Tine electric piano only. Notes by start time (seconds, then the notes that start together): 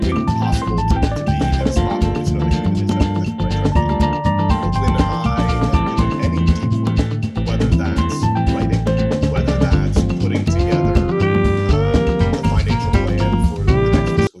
Already playing: G3 C4 E4
0.12 D6
0.28 A5
0.45 G5
0.62 C6
0.78 A5
0.96 G5
1.11 D5
1.28 G5
1.43 G5
1.61 C5
1.75 A3 A#3 F4
3.72 A3 A#3 F4 D5 A5
3.76 A#5
4.02 D5 A#5
4.25 D5 A#5
4.50 G5 C6
4.76 G5 C6
5.00 G5 C6
5.25 F5 D6
5.49 F5 D6
5.73 G3 C4 E4 A5 D6
5.99 C6
6.72 G3 C4 E4
7.70 G3 C4 E4
7.98 C6
8.23 A5
8.35 G5
8.47 G3 C4 E4
8.87 C5
9.48 D5
9.71 D3 G3 C4 F4
9.96 D3 G3 C4 F4
10.70 D3 G3 C4 E4
10.94 D3 G3 C4 F4
11.94 D3 G3 C4 G4
12.94 D3 G3 C4 F4
13.67 D3 G3 C4 E4
13.93 D3 G3 C4 E4